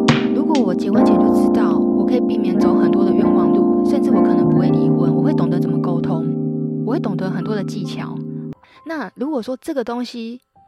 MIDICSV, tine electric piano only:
0, 0, Header, 1, 2, 480
1, 0, Start_track
1, 0, Key_signature, -3, "minor"
1, 0, Tempo, 895522
1, 522, Time_signature, 4, 2, 24, 8
1, 4572, End_track
2, 0, Start_track
2, 0, Title_t, "Tine electric piano"
2, 0, Program_c, 0, 4
2, 0, Control_c, 0, 64, 127
2, 0, Note_on_c, 0, 56, 67
2, 0, Note_on_c, 0, 58, 71
2, 0, Note_on_c, 0, 59, 55
2, 0, Note_on_c, 0, 60, 67
2, 0, Note_on_c, 0, 63, 70
2, 0, Note_on_c, 0, 67, 82
2, 261, Note_off_c, 0, 56, 0
2, 266, Note_off_c, 0, 58, 0
2, 275, Note_off_c, 0, 63, 0
2, 279, Note_off_c, 0, 67, 0
2, 288, Note_off_c, 0, 60, 0
2, 508, Note_on_c, 0, 56, 111
2, 517, Note_on_c, 0, 58, 92
2, 526, Note_on_c, 0, 60, 98
2, 528, Control_c, 0, 64, 0
2, 532, Note_off_c, 0, 59, 0
2, 535, Note_on_c, 0, 62, 92
2, 543, Note_on_c, 0, 65, 106
2, 629, Control_c, 0, 64, 127
2, 1063, Note_off_c, 0, 56, 0
2, 1067, Note_off_c, 0, 58, 0
2, 1072, Note_off_c, 0, 60, 0
2, 1076, Note_off_c, 0, 62, 0
2, 1080, Note_off_c, 0, 65, 0
2, 1365, Note_on_c, 0, 56, 67
2, 1374, Note_on_c, 0, 58, 63
2, 1384, Note_on_c, 0, 60, 63
2, 1392, Note_on_c, 0, 62, 64
2, 1400, Note_on_c, 0, 65, 78
2, 1602, Note_off_c, 0, 56, 0
2, 1607, Note_off_c, 0, 58, 0
2, 1612, Note_off_c, 0, 60, 0
2, 1616, Note_off_c, 0, 62, 0
2, 1620, Note_off_c, 0, 65, 0
2, 1706, Note_on_c, 0, 56, 74
2, 1716, Note_on_c, 0, 58, 65
2, 1725, Note_on_c, 0, 60, 59
2, 1733, Note_on_c, 0, 62, 69
2, 1742, Note_on_c, 0, 65, 73
2, 2033, Note_off_c, 0, 56, 0
2, 2037, Note_off_c, 0, 58, 0
2, 2042, Note_off_c, 0, 60, 0
2, 2046, Note_off_c, 0, 62, 0
2, 2051, Note_off_c, 0, 65, 0
2, 2194, Note_on_c, 0, 56, 69
2, 2202, Note_on_c, 0, 58, 62
2, 2211, Note_on_c, 0, 60, 71
2, 2220, Note_on_c, 0, 62, 65
2, 2229, Note_on_c, 0, 65, 77
2, 2365, Note_off_c, 0, 56, 0
2, 2369, Note_off_c, 0, 58, 0
2, 2374, Note_off_c, 0, 60, 0
2, 2377, Note_on_c, 0, 51, 71
2, 2379, Note_off_c, 0, 62, 0
2, 2383, Note_off_c, 0, 65, 0
2, 2411, Note_on_c, 0, 58, 67
2, 2446, Note_on_c, 0, 60, 69
2, 2448, Control_c, 0, 64, 0
2, 2482, Note_on_c, 0, 62, 68
2, 2517, Note_on_c, 0, 67, 82
2, 2551, Control_c, 0, 64, 127
2, 4045, Note_off_c, 0, 51, 0
2, 4080, Note_off_c, 0, 58, 0
2, 4115, Note_off_c, 0, 60, 0
2, 4151, Note_off_c, 0, 62, 0
2, 4186, Note_off_c, 0, 67, 0
2, 4572, End_track
0, 0, End_of_file